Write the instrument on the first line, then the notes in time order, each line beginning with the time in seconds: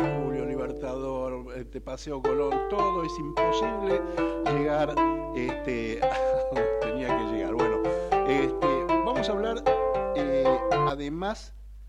lute
0.00 D3 F3 A3 D4
2.24 A4
2.51 G4
2.79 F4
3.37 A3 E4
3.62 G3
3.90 F3
4.17 E3 D4
4.46 D3 F4
4.97 E4
5.49 D4
6.02 C4
6.56 A3 C#4
6.82 D4
7.09 G3 E4
7.59 E3 A4
7.84 F3
8.12 G3 G4
8.38 E3
8.62 F3 F4
8.89 E4
9.16 G3 D4
9.66 A3 C4
9.94 G3
10.18 F3
10.45 E3 C4
10.71 D3 F4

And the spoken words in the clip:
julio, Libertador, este Paseo Colón, todo es imposible llegar este, tenía que llegar. Bueno, este, vamos a hablar eh, además